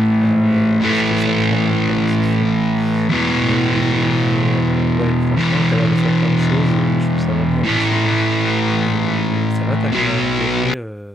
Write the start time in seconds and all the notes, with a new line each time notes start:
Already playing: A2 E3 A3
0.81 A2 E3 A3
3.09 E2 B2 E3
5.37 E2 B2 E3
7.64 A2 E3 A3
9.92 B2 F#3
9.96 B3